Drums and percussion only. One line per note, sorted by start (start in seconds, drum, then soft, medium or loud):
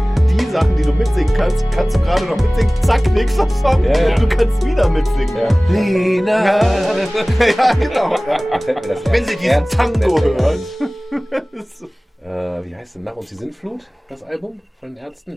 0.17 kick loud
0.17 closed hi-hat medium
0.39 snare loud
0.39 closed hi-hat medium
0.61 kick loud
0.61 closed hi-hat medium
0.84 closed hi-hat medium
1.06 closed hi-hat medium
1.28 closed hi-hat medium
1.39 cross-stick loud
1.50 closed hi-hat medium
1.72 closed hi-hat medium
1.95 kick loud
1.95 closed hi-hat medium
2.17 snare loud
2.17 closed hi-hat medium
2.39 kick medium
2.39 closed hi-hat medium
2.61 kick loud
2.61 closed hi-hat medium
2.69 closed hi-hat medium
2.76 closed hi-hat soft
2.83 kick loud
2.83 closed hi-hat medium
2.83 open hi-hat medium
2.91 closed hi-hat medium
2.98 closed hi-hat medium
3.06 kick loud
3.06 closed hi-hat medium
3.17 cross-stick loud
3.28 closed hi-hat medium
3.50 closed hi-hat medium
3.72 kick loud
3.72 closed hi-hat medium
3.95 snare loud
3.95 closed hi-hat medium
4.17 kick loud
4.17 closed hi-hat medium
4.39 closed hi-hat medium
4.61 closed hi-hat medium
4.83 closed hi-hat medium
5.06 closed hi-hat medium
5.28 closed hi-hat medium
5.50 kick loud
5.50 closed hi-hat medium
6.61 kick loud
6.61 closed hi-hat medium
6.61 crash medium
6.83 closed hi-hat medium
7.06 closed hi-hat medium
7.28 kick loud
7.28 closed hi-hat medium
7.50 snare loud
7.50 closed hi-hat medium
7.72 kick medium
7.72 closed hi-hat medium
7.95 closed hi-hat medium
8.17 closed hi-hat medium
8.39 closed hi-hat medium
8.61 closed hi-hat medium
8.83 closed hi-hat medium
9.06 kick medium
9.06 closed hi-hat medium
9.28 snare loud
9.28 closed hi-hat medium
9.50 kick medium
9.50 closed hi-hat medium
9.72 kick medium
9.72 closed hi-hat medium
9.80 closed hi-hat medium
9.87 closed hi-hat soft
9.95 kick loud
9.95 closed hi-hat soft
10.02 closed hi-hat medium
10.09 closed hi-hat medium
10.17 kick loud
10.17 snare medium
10.39 kick loud
10.39 crash medium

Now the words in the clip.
die Sachen, die du mitsingen kannst, kannst du gerade noch mitsingen. Zack, nächster Song. Ja, ja. Du kannst wieder mitsingen. Ja. Lena. Ja, ja genau. Ja. Da fällt mir das Wenn sie diesen Tango hört. Äh, wie heißt denn? Nach uns die Sintflut, das Album von den Ärzten?